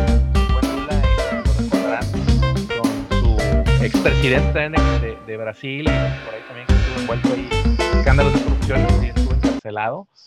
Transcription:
Already playing: A#4 D5 G5
0.07 C2 A#3, kick, closed hi-hat
0.35 G3 G4, kick, closed hi-hat, tambourine
0.49 G4, muted clean electric guitar stroke, muted upright bass stroke, kick
0.62 E4, snare, closed hi-hat, tambourine
0.76 G4, muted upright bass stroke
0.90 G1 G3, closed hi-hat
1.03 C5, kick
1.18 A#4 D5 E5, closed hi-hat, tambourine
1.32 A#3, muted upright bass stroke
1.45 A#1, muted clean electric guitar stroke, kick, open hi-hat, tambourine
1.59 A#3
1.72 G3 A#4 D5 E5, snare, closed hi-hat, tambourine
1.87 snare
2.00 G1, muted clean electric guitar stroke, closed hi-hat, tambourine
2.14 C#2 G3, snare
2.27 C2 A#3, kick, closed hi-hat, tambourine
2.42 C5
2.55 G3, closed hi-hat, tambourine
2.69 A#4, muted clean electric guitar stroke, muted upright bass stroke
2.84 snare, closed hi-hat, tambourine
2.98 muted upright bass stroke
3.11 G1 G3 C5, closed hi-hat, tambourine
3.25 kick
3.38 C2 A#4 D5 E5, closed hi-hat, tambourine
3.52 A#3, kick
3.66 C3 A#4, muted clean electric guitar stroke, kick, open hi-hat, tambourine
3.80 A#3
3.94 G3, muted upright bass stroke, snare, closed hi-hat, tambourine
4.08 C2 A#4, kick, snare
4.21 muted clean electric guitar stroke, closed hi-hat, tambourine
4.34 C#2 G3 A#4 D5 G5, snare
4.75 C2 G4 A#4 D5 G5, kick, snare, crash
5.86 C2 A#4 D5 E5, kick, snare, crash
6.69 G1 G3, kick, crash
6.96 B3, closed hi-hat
7.10 B1, muted clean electric guitar stroke
7.24 B3, snare, closed hi-hat
7.39 muted upright bass stroke
7.51 G1 A4, muted clean electric guitar stroke, closed hi-hat
7.65 A#3, kick
7.79 F4 A4 B4 E5, closed hi-hat
7.92 G3, kick
8.06 F1, muted clean electric guitar stroke, kick, open hi-hat
8.20 G3 A4
8.34 B3, snare, closed hi-hat
8.48 kick, snare
8.61 G1, muted clean electric guitar stroke, closed hi-hat
8.75 G#1 G3 F4 B4 F5, snare
8.89 G1 G3, kick, closed hi-hat
9.16 B3, kick, closed hi-hat
9.30 B1, muted clean electric guitar stroke, kick
9.43 B3, snare, closed hi-hat

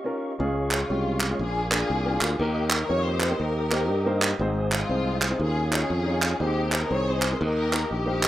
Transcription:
Already playing: A#3 C#4 G4 D#5 F5 C#6
0.04 C#4 D#4 F4 A#4
0.39 C#2 C#3 G#3 C#4 F4 G#4 C#5 F5 C#6
0.70 G#3 C#4 F4, clap
0.89 C2 G#3 C#4 F4 G4
1.20 clap
1.30 G#3 C#4 F4 G#4
1.39 A#1 A#2 D4 F4 G#4 A#4 G#5 D6
1.71 A#3 D4 F4 G#4, clap
1.90 C2
2.05 A#3 D4 F4 A#4
2.21 D2, clap
2.39 D#2 D#3 A#3 D#4 G4 A#4 D#5 G5 D#6
2.70 A#4, clap
2.89 F2 A#3 D#4 G4 A#4 C#5
3.04 D#4 G4 C5
3.20 clap
3.31 A#3 D#4 G4 C5
3.40 D#2 D#4 G4 A#4
3.71 A#3 D#4 G4 C5, clap
3.90 G2
4.06 A#3 D#4 G4 C5
4.22 clap
4.39 G#1 G#2 C4 D#4 G#4 C5 G#5
4.72 G#3 C4 F4, clap
4.89 C2 C4 D#4 G#4 C5
5.22 clap
5.31 C4 D#4 G#4 C5
5.39 D#2 D#3 C#4 F4 G#4 C#5 F5 G#5
5.71 C#4 D#4 F4 G#4 C#5, clap
5.90 F2
6.06 D#4 F4 G#4 C#5
6.22 clap
6.40 D#2 D#3 C4 D#4 G4 G#4 C5 D#5
6.72 A#4, clap
6.91 C2 C4 D#4 G#4 C5 C#5
7.08 D#4 G#4 C5
7.22 clap
7.32 C4 D#4 G#4 A#4
7.41 D#2 D#3 D#4 G4 A#4 D#5 G5
7.72 A#3 D#4 G4 A#4, clap
7.91 A#1 A#3 D#4 G4
8.06 A#3 D#4 G4 C5
8.23 clap

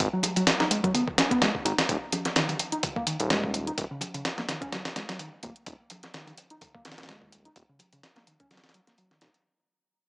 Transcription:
0.00 G#1, kick, closed hi-hat
0.13 F#3
0.23 closed hi-hat, high conga
0.36 F#3, closed hi-hat
0.47 snare, closed hi-hat
0.60 D#4, snare, high conga
0.71 G#3, closed hi-hat
0.84 F#3, kick, closed hi-hat
0.94 B3, closed hi-hat, low conga
1.08 kick
1.18 C#4, snare, closed hi-hat
1.31 B3, kick, closed hi-hat
1.41 G#3, snare, closed hi-hat
1.55 kick
1.65 G#1 D#4, closed hi-hat
1.78 snare, closed hi-hat
1.89 D#1, kick, closed hi-hat
2.12 closed hi-hat, high conga
2.25 snare, closed hi-hat
2.36 D#3, snare, closed hi-hat
2.49 D#3, closed hi-hat, high conga
2.59 closed hi-hat
2.72 D#4, closed hi-hat
2.83 kick, closed hi-hat, low conga
2.96 A#3, kick
3.07 D#3, closed hi-hat
3.20 D#1, closed hi-hat
3.30 G#3, snare, closed hi-hat
3.44 kick
3.54 closed hi-hat
3.67 D#4, closed hi-hat
3.78 D#1, kick, closed hi-hat
3.91 C#3
4.01 closed hi-hat, high conga
4.14 C#3, closed hi-hat
4.25 snare, closed hi-hat
4.38 A#3, snare, high conga
4.49 D#3, snare, closed hi-hat
4.61 C#4, kick, closed hi-hat
4.72 F#3, snare, closed hi-hat, low conga
4.85 snare, closed hi-hat
4.96 G#3, snare, closed hi-hat
5.09 F#3, snare, closed hi-hat
5.19 D#3, closed hi-hat
5.43 D#1 A#3, kick, closed hi-hat
5.56 closed hi-hat
5.66 D#1, kick, closed hi-hat
5.90 closed hi-hat, high conga
6.03 snare, closed hi-hat
6.14 D#3, snare, closed hi-hat
6.27 D#3, closed hi-hat, high conga
6.37 closed hi-hat
6.50 D#4, closed hi-hat
6.61 kick, closed hi-hat, low conga
6.74 A#3, kick
6.85 D#3, snare, closed hi-hat
6.92 snare, closed hi-hat
6.98 D#1, snare, closed hi-hat
7.03 snare, closed hi-hat
7.09 G#3, snare, closed hi-hat
7.22 kick
7.32 closed hi-hat
7.45 D#4, closed hi-hat
7.56 D#1, kick, closed hi-hat
7.69 C#3
7.79 closed hi-hat, high conga
7.93 C#3, closed hi-hat
8.03 snare, closed hi-hat
8.16 A#3, snare, high conga
8.27 D#3, closed hi-hat
8.40 C#4, kick, closed hi-hat
8.51 F#3, snare, closed hi-hat, low conga
8.57 snare, closed hi-hat
8.64 snare, closed hi-hat
8.69 snare, closed hi-hat
8.74 F#3, closed hi-hat
8.87 A#3, snare, closed hi-hat
8.98 F#3, closed hi-hat
9.11 D#3, snare
9.21 D#1 D#4, snare, closed hi-hat
9.34 closed hi-hat

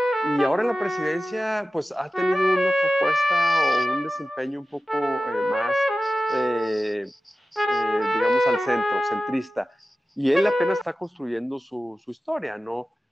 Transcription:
Already playing: B4
0.13 A4
0.38 G4
0.56 F#4
2.14 F#4
2.34 D5
2.56 C#5
3.04 D5
4.89 A4
5.01 A4
5.33 B4
5.54 C#5
5.61 D5
5.68 C#5
5.89 G#4
5.98 A4
7.58 G#4
7.67 G#4
7.99 A4
8.20 B4
8.55 F#4
8.67 G#4
10.35 C#5
10.44 B4

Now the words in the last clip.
Y ahora la presidencia, pues ha tenido una propuesta o un desempeño un poco eh, más, eh, eh, digamos, al centro, centrista. Y él apenas está construyendo su, su, historia, ¿no?